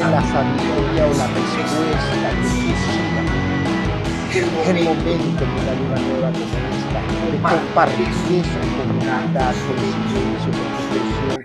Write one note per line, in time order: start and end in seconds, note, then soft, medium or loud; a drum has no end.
0.00 0.20 A1 medium
0.00 0.18 A2 medium
0.00 0.18 E3 medium
0.00 0.15 E4 medium
0.00 0.46 A4 loud
0.00 0.15 A4 medium
0.00 0.15 E5 medium
0.21 0.56 B1 medium
0.21 0.59 B2 loud
0.21 0.59 F#3 loud
0.21 0.60 B3 loud
0.21 0.34 F#4 loud
0.21 0.34 B4 loud
0.21 0.33 F#5 loud
0.21 kick loud
0.21 crash medium
0.40 0.53 F#4 medium
0.40 0.53 B4 medium
0.40 0.53 F#5 loud
0.58 0.77 E2 medium
0.58 0.78 E3 medium
0.58 0.79 B3 medium
0.58 0.72 E4 medium
0.58 0.79 E4 loud
0.58 0.72 A4 medium
0.58 0.72 E5 loud
0.58 snare loud
0.58 crash medium
0.76 0.96 C#2 medium
0.76 0.98 C#3 medium
0.76 0.90 E4 medium
0.76 0.91 A4 medium
0.76 0.90 E5 loud
0.76 kick loud
0.80 0.98 G#3 medium
0.80 0.98 C#4 loud
0.95 1.15 E1 medium
0.95 1.17 E2 loud
0.95 1.10 G#4 loud
0.95 1.09 B4 loud
0.95 1.09 E5 loud
0.95 kick loud
0.95 crash medium
1.00 1.17 B2 loud
1.00 1.18 E3 loud
1.14 1.35 A1 loud
1.14 1.36 A2 medium
1.14 1.28 G#4 medium
1.14 1.28 B4 medium
1.14 1.29 E5 loud
1.19 1.37 E3 medium
1.19 1.37 A3 loud
1.35 1.90 B1 medium
1.35 1.93 B2 loud
1.35 1.94 F#3 loud
1.35 1.94 B3 loud
1.35 1.48 F#4 medium
1.35 1.48 B4 medium
1.35 1.56 D5 loud
1.35 1.48 F#5 medium
1.35 snare loud
1.35 crash medium
1.54 1.67 F#4 medium
1.54 1.68 B4 medium
1.54 1.68 F#5 medium
1.58 1.94 E5 medium
1.73 1.87 F#4 loud
1.73 1.87 B4 medium
1.73 1.86 C#5 loud
1.73 crash medium
1.93 2.29 C#2 medium
1.93 2.33 C#3 loud
1.93 2.34 G#3 loud
1.93 2.35 C#4 loud
1.93 2.24 G#4 medium
1.93 2.24 C#5 medium
1.93 2.13 G5 loud
1.93 2.24 G#5 loud
1.93 kick loud
2.12 2.32 A5 loud
2.12 snare loud
2.12 crash medium
2.30 2.67 B1 medium
2.30 2.70 B2 medium
2.30 2.71 F#3 medium
2.30 2.62 F#4 medium
2.30 2.62 B4 medium
2.30 2.62 F#5 medium
2.30 2.52 B5 loud
2.30 kick loud
2.35 2.71 B3 loud
2.50 2.71 D6 loud
2.50 kick loud
2.50 crash medium
2.70 2.88 F#1 loud
2.70 2.89 F#2 medium
2.70 2.89 C#3 medium
2.70 2.90 F#3 medium
2.70 3.01 G#4 medium
2.70 3.01 B4 medium
2.70 3.01 E5 medium
2.70 3.83 B5 loud
2.70 kick loud
2.88 3.07 G#1 loud
2.88 3.08 G#2 loud
2.88 3.08 D#3 loud
2.88 3.08 G#3 loud
2.88 snare loud
2.88 crash medium
3.08 3.26 E1 medium
3.08 3.24 E2 medium
3.08 3.24 B2 medium
3.08 3.21 G#4 medium
3.08 3.22 B4 medium
3.08 3.22 E5 medium
3.27 3.63 F#1 medium
3.27 3.65 F#2 medium
3.27 3.66 C#3 medium
3.27 3.66 F#3 loud
3.27 3.40 F#4 loud
3.27 3.40 C#5 loud
3.27 3.40 F#5 loud
3.27 kick loud
3.27 crash medium
3.46 3.60 F#4 medium
3.46 3.59 C#5 medium
3.46 3.60 F#5 loud
3.66 3.84 B1 medium
3.66 3.85 B2 medium
3.66 3.85 F#3 loud
3.66 3.86 B3 loud
3.66 3.80 G#4 medium
3.66 3.80 B4 medium
3.66 3.80 E5 loud
3.66 snare loud
3.66 crash medium
3.85 4.03 G#1 medium
3.85 4.04 G#2 medium
3.85 4.05 D#3 loud
3.85 4.05 G#3 loud
3.85 3.98 G#4 medium
3.85 3.98 B4 medium
3.85 3.98 E5 loud
3.85 kick loud
4.04 4.22 E1 medium
4.04 4.23 E2 medium
4.04 4.24 B2 medium
4.04 4.24 E3 loud
4.04 kick medium
4.04 snare loud
4.04 crash loud
4.04 crash medium
4.24 4.41 E1 medium
4.24 4.39 E2 medium
4.24 4.40 B2 medium
4.42 4.78 G#1 medium
4.42 4.80 G#2 medium
4.42 4.81 D#3 loud
4.42 4.82 G#3 loud
4.42 snare loud
4.42 crash medium
4.81 4.99 E2 medium
4.81 5.00 E3 medium
4.81 5.01 B3 medium
4.81 5.01 E4 loud
4.81 snare loud
4.81 crash medium
5.00 5.18 E1 medium
5.00 5.19 E2 medium
5.00 5.20 B2 loud
5.00 5.20 E3 loud
5.00 kick loud
5.19 muted picked electric bass stroke soft
5.19 muted distorted electric guitar stroke medium
5.19 snare loud
5.19 crash medium
5.38 5.56 B1 medium
5.38 5.58 B2 medium
5.38 5.59 F#3 medium
5.38 5.59 B3 medium
5.38 kick loud
5.57 5.75 F#1 medium
5.57 5.76 F#2 medium
5.57 5.77 C#3 medium
5.57 5.77 F#3 loud
5.57 kick loud
5.57 snare loud
5.57 crash medium
5.77 5.95 E1 medium
5.77 5.93 E2 medium
5.77 5.93 B2 medium
5.95 6.14 E1 medium
5.95 6.15 E2 medium
5.95 6.15 B2 loud
5.95 6.16 E3 loud
5.95 snare loud
5.95 crash medium
6.34 snare loud
6.34 crash soft
6.53 6.89 C#2 medium
6.53 6.91 C#3 medium
6.53 6.91 G#3 medium
6.53 6.92 C#4 medium
6.53 kick loud
6.72 snare loud
6.72 crash medium
6.91 7.09 E1 loud
6.91 7.10 E2 medium
6.91 7.09 B2 medium
6.91 7.09 E3 medium
6.91 kick loud
7.09 7.28 A1 medium
7.09 7.28 A2 loud
7.09 7.29 E3 loud
7.09 7.30 A3 loud
7.09 kick loud
7.09 snare loud
7.09 crash medium
7.29 7.48 A1 medium
7.29 7.45 A2 medium
7.29 7.45 E3 medium
7.48 7.84 C#2 medium
7.48 7.86 C#3 loud
7.48 7.86 G#3 loud
7.48 7.87 C#4 loud
7.48 snare loud
7.48 crash medium
7.86 8.05 A2 medium
7.86 8.05 A3 medium
7.86 8.06 E4 loud
7.86 8.06 A4 loud
7.86 snare loud
7.86 crash medium
8.06 8.24 A1 medium
8.06 8.25 A2 medium
8.06 8.25 E3 loud
8.06 8.25 A3 medium
8.06 kick loud
8.25 muted picked electric bass stroke soft
8.25 muted distorted electric guitar stroke medium
8.25 snare loud
8.25 crash medium
8.44 8.62 E2 medium
8.44 8.62 E3 medium
8.44 8.62 B3 medium
8.44 8.63 E4 medium
8.44 kick loud
8.62 8.81 B1 medium
8.62 8.81 B2 medium
8.62 8.82 F#3 medium
8.62 8.82 B3 loud
8.62 kick loud
8.62 snare loud
8.62 crash medium
8.82 9.00 A1 medium
8.82 8.97 A2 medium
8.82 8.98 E3 medium
9.01 9.19 A1 medium
9.01 9.19 A2 medium
9.01 9.20 E3 loud
9.01 9.20 A3 loud
9.01 snare loud
9.01 crash medium
9.40 9.75 C#2 medium
9.40 9.77 C#3 medium
9.40 9.78 G#3 medium
9.40 9.78 C#4 loud
9.40 kick loud
9.40 snare loud
9.40 crash medium
9.77 10.13 A1 medium
9.77 10.14 A2 medium
9.77 10.16 E3 medium
9.77 10.16 A3 loud
9.77 snare loud
9.77 crash medium
10.15 10.33 A1 medium
10.15 10.34 A2 medium
10.15 10.35 E3 medium
10.15 10.35 A3 loud
10.15 10.28 E4 loud
10.15 10.28 A4 medium
10.15 10.28 E5 loud
10.15 kick loud
10.15 snare loud
10.15 crash soft
10.34 10.52 A1 medium
10.34 10.50 A2 medium
10.34 10.50 E3 medium
10.34 10.47 E4 medium
10.34 10.47 A4 medium
10.34 10.47 E5 medium
10.53 10.89 C#2 medium
10.53 10.91 C#3 loud
10.53 10.90 G#3 medium
10.53 10.66 C#4 medium
10.53 10.91 C#4 loud
10.53 10.66 G#4 medium
10.53 10.66 C#5 medium
10.53 snare loud
10.53 crash medium
10.73 10.85 C#4 medium
10.73 10.85 G#4 medium
10.73 10.85 C#5 medium
10.90 11.09 A2 medium
10.90 11.09 A3 medium
10.90 11.04 E4 loud
10.90 11.10 E4 loud
10.90 11.04 A4 medium
10.90 11.11 A4 loud
10.90 11.04 E5 loud
10.90 snare loud
10.90 crash medium
11.10 11.28 A1 medium
11.10 11.29 A2 loud
11.10 11.29 E3 medium
11.10 11.30 A3 loud
11.10 11.23 E4 medium
11.10 11.23 A4 medium
11.10 11.23 E5 medium
11.10 kick loud
11.29 11.36 E4 medium
11.29 11.36 A4 medium
11.29 11.36 E5 loud
11.29 muted picked electric bass stroke soft
11.29 muted distorted electric guitar stroke medium
11.29 snare loud
11.29 crash medium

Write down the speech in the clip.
la sabiduría o la respuesta que tú sí has tenido el momento en una luna nueva como esta de compartir eso con humildad, con silencio, con discreción,